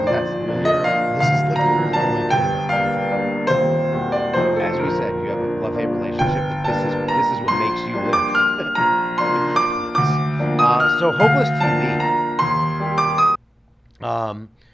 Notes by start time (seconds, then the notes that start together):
0.07 A#0 A#1 D5
0.48 F3 A#3 D4
0.65 D#5
0.84 F3 A#3 D4 F5
1.20 D1 D2 F5
1.56 F3 A#3 D4 A#5
1.93 F3 A#3 D4 A5
2.30 G1 G2 G5
2.69 G3 A#3 D4 F5
3.11 G3 A#3 D4
3.47 D#1 D#2 G3 A#3 C5
3.51 C4
3.92 E1 E2 G3 A#3 C4
4.12 D5
4.33 F1 F2 F3 A3 D#4 C5
4.56 A4
4.80 A#0 A#1 A#4
5.29 F3 A#3 D4
5.75 F3 A#3 D4
6.19 G1 G5
6.64 G3 A#3 D4 A5
7.08 A#5
7.48 A#1 C6
7.93 G3 A#3 D4
8.13 D6
8.35 F6
8.75 A#1 A#5
9.18 F3 A#3 D4 C6
9.56 D6
9.95 D2 D6
10.39 F3 A#3 D4
10.59 D#6
10.80 F6
11.20 D2 F5
11.60 F3 A#3 D4 A5
12.00 A#5
12.39 D#2 C6
12.80 G3 A#3 G4
12.98 D6
13.18 D#6